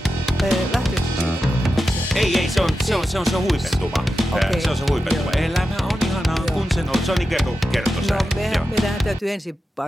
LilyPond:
<<
  \new Staff \with { instrumentName = "Picked electric bass" } { \clef bass \time 4/4 \tempo 4 = 131 e,,8 e,,8 b,,8 b,,8 e,,8 e,8 b,,4 | e,,8 b,,8 e,,8 e,,8 e,,8 e,,8 e,,8 e,,8 | e,,8 b,,8 e,,8 e,,8 e,,8 e,,8 e,,8 e,,8 | e,,8 b,,8 e,,8 e,,8 e,,8 e,,8 e,,8 e,,8 |
e,,8 b,,8 e,,8 e,,8 e,,8 e,,8 e,,8 e,,8 | }
  \new DrumStaff \with { instrumentName = "Drums" } \drummode { \time 4/4 <bd cymr>8 <bd cymr>16 bd16 <cymr sn>8 <bd cymr>16 bd16 <bd cymr>8 cymr8 tommh8 toml16 sn16 | <cymc bd>8 bd16 bd16 <rb sn>8 bd16 bd16 <bd rb>8 bd8 <rb sn>8 bd8 | <bd rb>8 bd16 bd16 <rb sn>8 bd16 bd16 <bd rb>8 bd8 <rb sn>8 bd8 | <bd rb>8 bd16 bd16 <rb sn>8 bd16 bd16 <bd rb>8 bd8 <rb sn>8 bd8 |
<bd rb>8 bd16 bd16 <rb sn>8 bd16 bd16 <bd rb>8 bd8 <rb sn>8 bd8 | }
>>